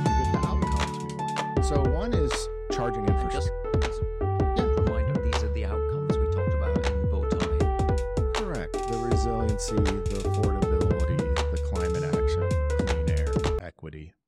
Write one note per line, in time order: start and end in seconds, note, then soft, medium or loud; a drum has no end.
0.00 1.50 D3 medium
0.00 1.51 F#3 medium
0.00 1.52 A3 medium
0.00 1.54 D4 medium
0.00 1.53 F#4 medium
0.00 1.54 F#4 medium
0.00 1.54 A4 medium
0.00 1.55 A4 medium
0.00 1.54 F#5 medium
0.06 0.26 D2 loud
0.06 1.53 A5 loud
0.06 0.32 A5 medium
0.06 kick loud
0.06 closed hi-hat medium
0.25 0.34 F#2 loud
0.25 closed hi-hat medium
0.34 0.43 D2 loud
0.34 0.61 C6 medium
0.34 kick loud
0.43 0.62 D2 loud
0.43 kick medium
0.43 closed hi-hat medium
0.62 0.81 D2 loud
0.62 1.16 B5 medium
0.62 kick medium
0.62 closed hi-hat soft
0.67 closed hi-hat medium
0.72 closed hi-hat medium
0.76 closed hi-hat medium
0.81 clap loud
0.81 closed hi-hat medium
0.87 closed hi-hat medium
0.94 closed hi-hat soft
1.00 closed hi-hat soft
1.10 closed hi-hat medium
1.19 1.33 A5 medium
1.19 closed hi-hat soft
1.28 closed hi-hat medium
1.38 1.52 A5 medium
1.38 clap medium
1.38 closed hi-hat medium
1.57 1.75 E1 loud
1.57 1.83 G4 medium
1.57 kick loud
1.76 1.85 E1 loud
1.76 kick medium
1.85 2.05 E1 loud
1.85 2.12 B4 medium
1.85 kick medium
2.04 2.13 F#1 loud
2.13 3.04 E1 loud
2.13 2.67 A4 medium
2.13 kick medium
2.32 clap loud
2.70 3.05 G4 medium
3.08 3.37 E1 loud
3.08 3.34 G4 loud
3.08 kick loud
3.36 3.45 E2 loud
3.36 3.63 B4 medium
3.45 3.66 E1 loud
3.64 3.73 D1 loud
3.64 4.18 A4 medium
3.74 4.01 E1 loud
3.74 kick loud
3.83 clap loud
4.02 4.22 E1 loud
4.21 4.39 G2 loud
4.21 4.35 G4 medium
4.40 4.58 E1 loud
4.40 4.54 G4 medium
4.40 kick medium
4.59 4.77 D2 loud
4.59 4.85 A4 loud
4.59 kick loud
4.77 4.86 F#2 loud
4.77 kick medium
4.87 5.07 D2 loud
4.87 5.13 C5 medium
4.87 kick loud
5.06 5.15 D3 loud
5.15 5.92 D2 loud
5.15 5.68 B4 medium
5.15 kick medium
5.34 clap loud
5.72 6.07 A4 medium
5.91 6.09 D3 loud
6.10 6.30 D2 loud
6.10 6.36 A4 medium
6.10 kick loud
6.28 6.46 F#2 loud
6.38 6.64 C5 medium
6.47 6.74 D2 loud
6.66 7.19 B4 medium
6.76 7.03 D2 loud
6.76 kick loud
6.85 clap loud
7.04 7.24 D2 loud
7.23 7.31 C2 loud
7.23 7.37 A4 medium
7.32 7.41 D2 loud
7.32 kick loud
7.42 7.60 D2 loud
7.42 7.56 A4 medium
7.42 kick medium
7.42 clap loud
7.60 7.79 E1 loud
7.60 7.87 G4 medium
7.60 kick loud
7.60 closed hi-hat medium
7.79 7.88 E1 loud
7.79 kick medium
7.79 closed hi-hat medium
7.89 8.09 E1 loud
7.89 8.15 B4 medium
7.89 kick medium
7.98 closed hi-hat medium
8.08 8.17 F#1 loud
8.17 9.08 E1 loud
8.17 8.70 A4 medium
8.17 kick medium
8.17 closed hi-hat medium
8.36 clap loud
8.36 closed hi-hat medium
8.55 closed hi-hat medium
8.74 9.09 G4 medium
8.74 closed hi-hat medium
8.78 closed hi-hat medium
8.83 closed hi-hat soft
8.88 closed hi-hat soft
8.93 open hi-hat medium
9.11 9.41 E1 loud
9.11 9.38 G4 loud
9.11 kick loud
9.11 closed hi-hat medium
9.40 9.49 E2 loud
9.40 9.66 B4 medium
9.49 9.69 E1 loud
9.49 closed hi-hat medium
9.68 9.77 D1 loud
9.68 10.21 A4 medium
9.68 closed hi-hat medium
9.78 10.05 E1 loud
9.78 kick loud
9.87 clap loud
9.87 closed hi-hat medium
10.06 10.26 E1 loud
10.06 closed hi-hat soft
10.10 closed hi-hat medium
10.15 closed hi-hat medium
10.20 closed hi-hat medium
10.25 10.43 G2 loud
10.25 10.39 G4 medium
10.25 closed hi-hat soft
10.34 closed hi-hat medium
10.43 10.62 E1 loud
10.43 10.58 G4 medium
10.43 kick medium
10.43 closed hi-hat medium
10.62 10.80 D2 loud
10.62 10.89 A4 loud
10.62 kick loud
10.62 closed hi-hat medium
10.81 10.90 F#2 loud
10.81 kick medium
10.81 closed hi-hat medium
10.91 11.11 D2 loud
10.91 11.17 C5 medium
10.91 kick medium
11.00 closed hi-hat medium
11.10 11.19 D3 loud
11.19 11.96 D2 loud
11.19 11.72 B4 medium
11.19 kick medium
11.19 closed hi-hat medium
11.38 clap loud
11.38 closed hi-hat medium
11.57 closed hi-hat medium
11.76 12.11 A4 medium
11.76 closed hi-hat medium
11.80 closed hi-hat medium
11.85 closed hi-hat soft
11.90 closed hi-hat soft
11.94 12.12 D3 loud
11.94 open hi-hat medium
12.13 12.34 D2 loud
12.13 12.40 A4 loud
12.13 kick loud
12.13 closed hi-hat medium
12.32 12.50 F#2 medium
12.41 12.68 C5 medium
12.51 12.78 D2 loud
12.51 closed hi-hat medium
12.70 13.23 B4 medium
12.70 closed hi-hat medium
12.79 13.07 D2 loud
12.79 kick loud
12.79 closed hi-hat medium
12.89 clap loud
12.89 closed hi-hat medium
13.08 13.28 D2 loud
13.08 closed hi-hat medium
13.17 closed hi-hat medium
13.26 13.35 C2 loud
13.26 13.41 A4 medium
13.26 closed hi-hat soft
13.33 13.45 D2 loud
13.33 kick loud
13.33 closed hi-hat medium
13.39 closed hi-hat medium
13.45 13.59 E1 loud
13.45 13.59 A4 medium
13.45 kick medium
13.45 clap loud
13.45 closed hi-hat medium